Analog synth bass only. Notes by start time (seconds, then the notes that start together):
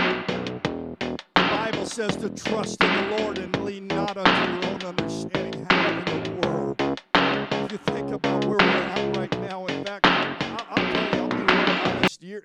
Already playing: B1
0.29 B1
0.65 E1
1.01 E1
1.37 E1
1.73 E1
2.09 E1
2.46 E1
2.82 E1
3.18 E1
3.54 A1
3.90 E2
4.26 E1
4.62 E1
4.98 A1
5.35 A1
5.71 A1
6.07 A1
6.43 C#2
6.79 C#2
7.15 C#2
7.51 C#2
7.88 C#2
8.24 C#2
8.60 C#2
8.96 C#2
9.32 B1
9.68 F#1
10.04 F#1
10.41 F#1
10.77 B1
11.13 B1
11.49 B1
11.85 B1